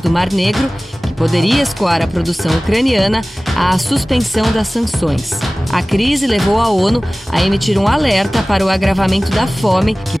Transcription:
0.06 acid bass G2, kick, closed hi-hat, tambourine, cabasa
0.20 acid bass G2, clap, closed hi-hat
0.30 open hi-hat, tambourine, cabasa
0.44 acid bass A#2, closed hi-hat, cabasa
0.55 acid bass G2, kick, snare, clap, closed hi-hat, tambourine, cabasa
0.69 acid bass G2, snare, closed hi-hat
0.79 open hi-hat, tambourine, cabasa
0.93 acid bass G2, closed hi-hat, cabasa
1.03 acid bass F2, kick, closed hi-hat, tambourine, cabasa
1.17 acid bass A#2, snare, closed hi-hat
1.28 open hi-hat, tambourine, cabasa
1.42 acid bass G3, closed hi-hat, cabasa
1.52 acid bass G2, kick, snare, clap, closed hi-hat, tambourine, cabasa
1.66 acid bass G2, snare, closed hi-hat, tambourine
1.76 snare, open hi-hat, tambourine, cabasa
1.90 acid bass G2, snare, closed hi-hat, cabasa
2.01 acid bass E2, kick, closed hi-hat, tambourine, cabasa
2.15 acid bass E2, snare, closed hi-hat
2.25 open hi-hat, tambourine, cabasa
2.38 acid bass G2, cross-stick, closed hi-hat, cabasa
2.50 acid bass E2, kick, snare, clap, closed hi-hat, tambourine, cabasa
2.64 acid bass E2, closed hi-hat
2.74 open hi-hat, tambourine, cabasa
2.88 acid bass E2, closed hi-hat, cabasa
2.99 acid bass D2, kick, closed hi-hat, mid tom, tambourine, cabasa
3.12 acid bass E2, cross-stick, snare
3.23 open hi-hat, cabasa
3.37 acid bass E2, closed hi-hat, cabasa
3.47 acid bass E2, kick, snare, clap, closed hi-hat, tambourine, cabasa
3.61 acid bass E2, cross-stick, snare, closed hi-hat, mid tom
3.72 open hi-hat, mid tom, tambourine, cabasa
3.86 acid bass G2, closed hi-hat, cabasa
3.96 acid bass E2, kick, closed hi-hat, tambourine, cabasa
4.10 acid bass E2, clap, closed hi-hat, mid tom
4.20 open hi-hat, tambourine, cabasa
4.34 acid bass E2, cross-stick, closed hi-hat, cabasa
4.45 acid bass D2, kick, snare, clap, closed hi-hat, tambourine, cabasa
4.59 acid bass E2, snare, closed hi-hat
4.69 open hi-hat, tambourine, cabasa
4.83 acid bass E2, closed hi-hat, cabasa
4.94 acid bass E2, kick, cross-stick, closed hi-hat, tambourine, cabasa
5.08 acid bass E2, snare, closed hi-hat, mid tom
5.18 open hi-hat, tambourine, cabasa
5.32 acid bass G2, cross-stick, closed hi-hat, cabasa
5.42 acid bass E2, kick, snare, clap, closed hi-hat, tambourine, cabasa
5.56 acid bass E2, closed hi-hat, mid tom
5.67 open hi-hat, mid tom, tambourine, cabasa
5.81 acid bass E2, snare, closed hi-hat, cabasa
5.91 acid bass D2, kick, closed hi-hat, tambourine, cabasa
6.05 acid bass E2, snare, closed hi-hat
6.15 open hi-hat, tambourine, cabasa
6.29 acid bass E2, cross-stick, closed hi-hat, cabasa
6.40 acid bass E2, kick, snare, clap, closed hi-hat, tambourine, cabasa
6.54 acid bass E2, closed hi-hat
6.64 open hi-hat, tambourine, cabasa
6.78 acid bass G2, closed hi-hat, cabasa
6.89 acid bass E2, kick, closed hi-hat, mid tom, tambourine, cabasa
7.03 acid bass E2, cross-stick, snare
7.13 open hi-hat, cabasa
7.27 acid bass E2, closed hi-hat, cabasa
7.37 acid bass D2, kick, snare, clap, closed hi-hat, tambourine, cabasa
7.52 acid bass E2, cross-stick, snare, closed hi-hat, mid tom
7.62 open hi-hat, mid tom, tambourine, cabasa
7.76 acid bass E2, closed hi-hat, cabasa
7.86 acid bass E2, kick, closed hi-hat, tambourine, cabasa
8.00 acid bass E2, clap, closed hi-hat, mid tom
8.10 open hi-hat, tambourine, cabasa
8.25 acid bass G2, cross-stick, cabasa
8.35 acid bass E2, kick, snare, clap, closed hi-hat, tambourine, cabasa
8.49 acid bass E2, snare, closed hi-hat
8.60 open hi-hat, tambourine, cabasa
8.73 acid bass E2, closed hi-hat, cabasa
8.84 acid bass D2, kick, cross-stick, closed hi-hat, tambourine, cabasa
8.98 acid bass E2, snare, closed hi-hat, mid tom
9.08 acid bass E2, open hi-hat, tambourine, cabasa
9.22 acid bass E2, cross-stick, closed hi-hat, cabasa
9.33 acid bass E3, kick, snare, clap, closed hi-hat, tambourine, cabasa
9.47 acid bass F2, closed hi-hat, mid tom
9.56 open hi-hat, mid tom, tambourine, cabasa
9.70 acid bass G2, snare, closed hi-hat, cabasa
9.81 acid bass G2, kick, closed hi-hat, tambourine, cabasa
9.95 acid bass G2, snare, closed hi-hat
10.06 acid bass G2, open hi-hat, tambourine, cabasa

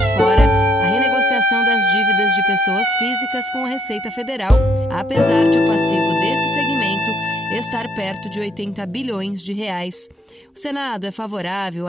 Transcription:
Already playing: steel-string acoustic guitar F#3 C4 A4, harmonica F#5
0.19 steel-string acoustic guitar A4, harmonica G5
0.38 steel-string acoustic guitar A2 C#4, kick
2.82 harmonica F#5
4.49 steel-string acoustic guitar A#2 C4, kick
5.14 steel-string acoustic guitar A2 E3, harmonica A5
5.19 steel-string acoustic guitar C#4 E4 G4

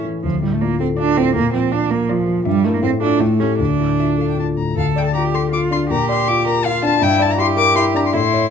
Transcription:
Already playing: grand piano A2 E3 E4 A4
0.04 grand piano E3
0.23 grand piano D2, cello F3
0.42 grand piano A2, cello G3
0.53 cello A3
0.61 cello A#3, grand piano F4, violin D5
0.80 cello C4, grand piano A4
0.97 cello D4, grand piano F4, violin D5
1.17 grand piano A2, cello C4
1.36 grand piano A#2, cello A#3
1.53 grand piano F3, cello C4
1.71 cello D4, grand piano F4, violin D5
1.90 cello A#3, grand piano A#4
2.09 cello F3, grand piano F4, violin D5
2.27 grand piano F3
2.45 grand piano G2, cello G3, violin E5
2.65 cello A3, grand piano E4 A#4
2.74 cello A#3
2.82 grand piano A2, cello C4, violin F5
3.00 cello D4, grand piano F4 A4
3.19 grand piano A2, cello A3, violin G5
3.39 cello C#4, grand piano G4 A4
3.59 grand piano D2, cello D4
3.79 grand piano A2
3.99 grand piano F4, violin E5
4.18 grand piano A4, violin F5
4.30 violin G5
4.37 grand piano F4, violin A5
4.57 grand piano A2, violin A#5
4.76 grand piano D2, cello A4, violin F5
4.96 grand piano D5, violin G5
5.06 violin A5
5.14 grand piano F4, cello G4, violin A#5
5.34 grand piano A4, violin C6
5.52 cello F4, grand piano F4, violin D6
5.71 grand piano D4, violin C6
5.90 grand piano A#2, cello G4, violin A#5
6.09 grand piano D5, violin C6
6.28 grand piano F4, violin D6
6.46 grand piano A#4, violin A#5
6.64 cello F4, grand piano F4, violin F5
6.83 grand piano D4, violin A5
7.01 grand piano G2, cello E4, violin G5
7.19 grand piano D5, violin A5
7.31 violin A#5
7.38 grand piano E4, cello G4, violin C6
7.57 grand piano A#4, violin D6
7.75 grand piano E4, violin C6
7.94 grand piano D4, violin A#5
8.06 violin C6
8.14 grand piano A2, cello E4, violin C6
8.33 grand piano C#5

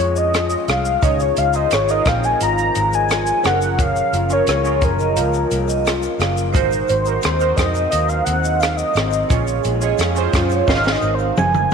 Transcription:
Already playing: clean electric guitar A#2 F3 C#4, synth keys C#4 F4 G#4 C#5 D#5, soft synth lead C#5
0.00 fingered electric bass F2, clean electric guitar G#3
0.15 vibraphone D#5, soft synth lead D#5, shaker
0.34 clean electric guitar F3, cross-stick, closed hi-hat, shaker
0.50 shaker
0.68 fingered electric bass C2, clean electric guitar G#3, vibraphone F5, soft synth lead F5, cross-stick, closed hi-hat, shaker
0.85 shaker
1.02 fingered electric bass C#2, clean electric guitar C#3, synth keys D#4 F4 G#4 C#5, vibraphone C#5, soft synth lead D#5, kick, closed hi-hat, shaker
1.19 soft synth lead C#5, shaker
1.37 fingered electric bass C#2, clean electric guitar F3, soft synth lead F5, closed hi-hat, shaker
1.53 synth keys D#4 F4 G#4 C5, vibraphone C5, soft synth lead D#5, shaker
1.71 fingered electric bass G#1, clean electric guitar G#3, vibraphone C#5, soft synth lead C#5, cross-stick, closed hi-hat, shaker
1.89 synth keys D#4 F4 G#4 A#4, soft synth lead D#5, shaker
2.05 fingered electric bass A#1, clean electric guitar C4, soft synth lead F5, kick, cross-stick, closed hi-hat, shaker
2.24 vibraphone D#5, soft synth lead G#5, shaker
2.40 fingered electric bass G#1, clean electric guitar F3, vibraphone F5, soft synth lead A#5, closed hi-hat, shaker
2.57 shaker
2.74 fingered electric bass G#1, clean electric guitar G#3, closed hi-hat, shaker
2.91 shaker
2.93 vibraphone D#5, soft synth lead G#5, shaker
3.09 clean electric guitar F3, closed hi-hat, shaker
3.11 cross-stick, shaker
3.26 shaker
3.43 fingered electric bass F#1, clean electric guitar F#2, synth keys F3 C#4 G#4 A#4, soft synth lead F#5, cross-stick, closed hi-hat, shaker
3.61 shaker
3.78 clean electric guitar F#2, vibraphone C#5, soft synth lead F5, kick, closed hi-hat, shaker
3.95 shaker
4.12 fingered electric bass F#1, clean electric guitar F3, closed hi-hat, shaker
4.29 synth keys C#4 F4 G#4 A#4, vibraphone A#4, soft synth lead C#5, shaker
4.46 fingered electric bass C#2, clean electric guitar A#3, vibraphone C#5, cross-stick, closed hi-hat, shaker
4.64 synth keys C#4 F4 G#4 A#4, shaker
4.81 fingered electric bass F#1, clean electric guitar C#4, soft synth lead A#4, kick, closed hi-hat, shaker
4.99 vibraphone D#5, shaker
5.16 fingered electric bass C#2, clean electric guitar F3, vibraphone F5, closed hi-hat, shaker
5.33 shaker
5.51 fingered electric bass C2, clean electric guitar A#3, closed hi-hat, shaker
5.67 vibraphone D#5, shaker
5.69 shaker
5.85 clean electric guitar F3, closed hi-hat, shaker
5.87 cross-stick, shaker
6.03 shaker
6.19 fingered electric bass F#1, clean electric guitar A#3, vibraphone F5, cross-stick, closed hi-hat, shaker
6.36 shaker
6.53 fingered electric bass G#1, clean electric guitar G#2, synth keys D#4 F#4 A#4, vibraphone C5, kick, closed hi-hat, shaker
6.55 synth keys C5, shaker
6.71 shaker
6.73 shaker
6.88 clean electric guitar F#3, soft synth lead C5, closed hi-hat, shaker
6.89 fingered electric bass G#1, shaker
7.05 synth keys D#4 F#4 A#4, vibraphone A#4, shaker
7.09 synth keys C5
7.22 fingered electric bass D#2, clean electric guitar C4, vibraphone C5, cross-stick, closed hi-hat, shaker
7.39 synth keys D#4 F#4 A#4 C5, shaker
7.56 fingered electric bass F2, clean electric guitar D#4, soft synth lead D#5, kick, cross-stick, closed hi-hat, shaker
7.74 vibraphone D#5, shaker
7.90 fingered electric bass D#2, clean electric guitar F#3, soft synth lead D#5, vibraphone F5, closed hi-hat, shaker
8.09 soft synth lead F5, shaker
8.24 fingered electric bass D#2, clean electric guitar C4, soft synth lead F#5, closed hi-hat, shaker
8.42 vibraphone D#5, shaker
8.45 shaker
8.60 clean electric guitar F#3, soft synth lead F5, closed hi-hat, shaker
8.63 cross-stick, shaker
8.77 soft synth lead D#5, shaker
8.94 fingered electric bass G#1, closed hi-hat, shaker
8.96 clean electric guitar C4, cross-stick, shaker
9.11 shaker
9.13 shaker
9.29 fingered electric bass A#1, clean electric guitar A#2, synth keys C#4 F4 G#4 C#5, vibraphone C#5, kick, closed hi-hat, shaker
9.46 shaker
9.63 fingered electric bass A#1, clean electric guitar G#3, closed hi-hat, shaker
9.80 synth keys C#4 F4 G#4 C#5, vibraphone D#5, shaker
9.98 fingered electric bass F2, clean electric guitar C#4, cross-stick, closed hi-hat, shaker
10.15 synth keys C#4 F4 G#4 C5, shaker
10.33 fingered electric bass F#2, clean electric guitar F4, kick, cross-stick, closed hi-hat, shaker
10.49 vibraphone C#5, shaker
10.51 shaker
10.67 fingered electric bass G#1, clean electric guitar G#2, synth keys D#4 F#4 A#4 C5, vibraphone D#5, soft synth lead F5, kick, snare, shaker
10.84 snare, shaker
10.92 soft synth lead D#5
11.02 fingered electric bass G#1, clean electric guitar C4, shaker
11.14 soft synth lead C5
11.19 vibraphone F5, shaker
11.37 fingered electric bass F#1, clean electric guitar F#3, soft synth lead G#5, mid tom, shaker
11.54 mid tom, shaker

